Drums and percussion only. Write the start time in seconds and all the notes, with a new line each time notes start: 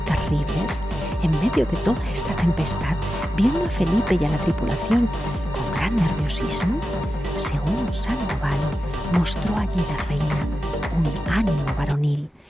0.06 open hi-hat, shaker
0.17 closed hi-hat, mid tom, shaker
0.27 kick, closed hi-hat, shaker
0.38 mid tom
0.48 open hi-hat, shaker
0.59 closed hi-hat, shaker
0.70 kick, clap, closed hi-hat, shaker
0.91 open hi-hat, mid tom, shaker
1.01 closed hi-hat, shaker
1.12 kick, closed hi-hat, shaker
1.33 open hi-hat, shaker
1.44 closed hi-hat, shaker
1.54 kick, clap, closed hi-hat, shaker
1.65 mid tom
1.75 open hi-hat, shaker
1.86 closed hi-hat, mid tom, shaker
1.96 kick, closed hi-hat, shaker
2.07 mid tom
2.18 open hi-hat, shaker
2.28 closed hi-hat, shaker
2.39 kick, clap, closed hi-hat, shaker
2.60 open hi-hat, mid tom, shaker
2.71 closed hi-hat, shaker
2.81 kick, closed hi-hat, shaker
2.92 mid tom
3.02 open hi-hat, shaker
3.13 closed hi-hat, shaker
3.23 kick, clap, closed hi-hat, shaker
3.34 mid tom
3.44 open hi-hat, shaker
3.55 closed hi-hat, mid tom, shaker
3.65 kick, closed hi-hat, shaker
3.76 mid tom
3.87 open hi-hat, shaker
3.97 closed hi-hat, shaker
4.08 kick, clap, closed hi-hat, shaker
4.29 open hi-hat, mid tom, shaker
4.39 closed hi-hat, shaker
4.50 kick, closed hi-hat, shaker
4.71 open hi-hat, shaker
4.82 closed hi-hat, shaker
4.92 kick, clap, closed hi-hat, shaker
5.03 mid tom
5.13 open hi-hat, shaker
5.24 closed hi-hat, mid tom, shaker
5.34 kick, closed hi-hat, shaker
5.45 mid tom
5.55 open hi-hat, shaker
5.66 closed hi-hat, shaker
5.77 kick, clap, closed hi-hat, shaker
5.98 open hi-hat, mid tom, shaker
6.08 closed hi-hat, shaker
6.19 kick, closed hi-hat, shaker
6.40 open hi-hat, shaker
6.51 closed hi-hat, shaker
6.61 kick, clap, closed hi-hat, shaker
6.72 mid tom
6.82 open hi-hat, shaker
6.93 closed hi-hat, mid tom, shaker
7.03 kick, closed hi-hat, shaker
7.14 mid tom
7.24 open hi-hat, shaker
7.35 closed hi-hat, shaker
7.46 kick, clap, closed hi-hat, shaker
7.67 open hi-hat, mid tom, shaker
7.77 closed hi-hat, shaker
7.88 kick, closed hi-hat, shaker
8.09 open hi-hat, shaker
8.20 closed hi-hat, shaker
8.30 kick, clap, closed hi-hat, shaker
8.41 mid tom
8.51 open hi-hat, shaker
8.62 closed hi-hat, mid tom, shaker
8.72 kick, closed hi-hat, shaker
8.83 mid tom
8.94 open hi-hat, shaker
9.04 closed hi-hat, shaker
9.15 kick, clap, closed hi-hat, shaker
9.36 open hi-hat, mid tom, shaker
9.46 closed hi-hat, shaker
9.57 kick, closed hi-hat, shaker
9.78 open hi-hat, shaker
9.89 closed hi-hat, shaker
9.99 kick, clap, closed hi-hat, shaker
10.10 mid tom
10.20 open hi-hat, shaker
10.31 clap, closed hi-hat, mid tom, shaker
10.41 kick, closed hi-hat, shaker
10.52 mid tom
10.63 open hi-hat, shaker
10.73 closed hi-hat, shaker
10.84 kick, clap, closed hi-hat, shaker
11.05 open hi-hat, mid tom, shaker
11.15 closed hi-hat, shaker
11.26 kick, closed hi-hat, shaker
11.47 open hi-hat, shaker
11.58 closed hi-hat, shaker
11.68 kick, clap, closed hi-hat, shaker
11.79 mid tom
11.89 open hi-hat, shaker